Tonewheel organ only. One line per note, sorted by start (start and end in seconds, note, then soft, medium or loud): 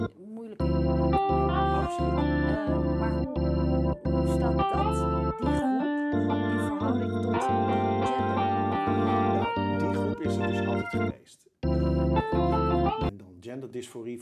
0.60 1.16 D2 medium
0.60 1.16 F3 medium
0.60 1.16 C4 medium
0.60 1.17 E4 loud
1.29 1.86 D2 medium
1.29 1.86 F3 medium
1.29 1.86 C4 medium
1.29 1.86 E4 medium
1.99 2.55 D2 medium
1.99 2.55 F3 medium
1.99 2.55 C4 medium
1.99 2.55 E4 medium
2.67 3.24 D2 medium
2.67 3.24 F3 medium
2.67 3.24 C4 medium
2.67 3.24 E4 medium
3.36 3.93 D2 medium
3.36 3.93 F3 medium
3.36 3.93 C4 medium
3.36 3.93 E4 medium
4.05 4.62 D2 medium
4.05 4.62 F3 medium
4.05 4.62 C4 medium
4.05 4.62 E4 medium
4.73 5.31 D2 medium
4.73 5.30 F3 medium
4.73 5.30 C4 medium
4.73 5.31 E4 medium
5.42 5.59 D2 medium
5.42 5.59 F3 medium
5.42 5.59 C4 medium
5.42 5.59 E4 medium
6.12 6.69 G2 medium
6.12 6.69 A3 medium
6.12 6.69 A#3 medium
6.12 6.69 F4 medium
6.80 7.37 G2 medium
6.80 7.37 A3 medium
6.80 7.37 A#3 medium
6.80 7.38 F4 medium
7.49 8.06 G2 medium
7.49 8.06 A3 medium
7.49 8.06 A#3 medium
7.49 8.06 F4 medium
8.18 8.75 G2 medium
8.18 8.75 A3 medium
8.18 8.76 A#3 medium
8.18 8.76 F4 medium
8.87 9.44 G2 medium
8.87 9.44 A3 medium
8.87 9.44 A#3 medium
8.87 9.44 F4 medium
9.56 10.13 G2 medium
9.56 10.13 G3 medium
9.56 10.13 A#3 medium
9.56 10.13 D4 medium
10.25 10.82 G2 medium
10.25 10.82 G3 medium
10.25 10.82 A#3 medium
10.25 10.82 F4 medium
10.41 10.73 A5 medium
10.75 11.08 F5 medium
10.93 11.10 G2 medium
10.93 11.10 A3 medium
10.93 11.10 A#3 medium
10.93 11.10 F4 medium
11.63 12.20 D2 medium
11.63 12.20 F3 medium
11.63 12.20 C4 medium
11.63 12.20 E4 loud
12.32 12.89 D2 medium
12.32 12.89 F3 medium
12.32 12.89 C4 medium
12.32 12.89 E4 medium
13.01 13.09 D2 medium
13.01 13.09 F3 medium
13.01 13.09 C4 medium
13.01 13.09 E4 medium